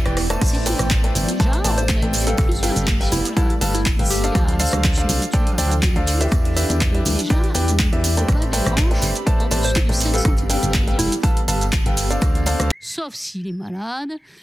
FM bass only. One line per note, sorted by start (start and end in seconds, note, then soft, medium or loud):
0.06 0.37 E1 medium
0.41 0.74 A1 loud
0.79 1.11 A1 loud
1.15 1.25 G1 loud
1.65 1.97 A1 medium
2.02 2.34 A1 medium
2.38 2.71 G1 loud
2.76 3.07 G1 loud
3.12 3.22 F1 loud
3.61 3.94 G1 medium
3.99 4.30 G1 medium
4.35 4.67 D2 loud
4.73 5.04 D2 loud
5.09 5.19 C2 loud
5.58 5.90 D2 medium
5.96 6.27 D2 medium
6.32 6.64 E2 loud
6.70 7.01 E2 loud
7.06 7.15 D2 loud
7.55 7.87 E2 medium
7.93 8.24 E2 medium
8.28 8.61 A1 loud
8.66 8.97 A1 loud
9.02 9.12 G1 loud
9.51 9.84 A1 medium
9.89 10.20 A1 medium
10.25 10.57 G1 loud
10.63 10.94 G1 loud
10.99 11.09 F1 loud
11.48 11.80 G1 medium
11.86 12.17 G1 medium
12.22 12.54 D2 loud
12.60 12.71 D2 loud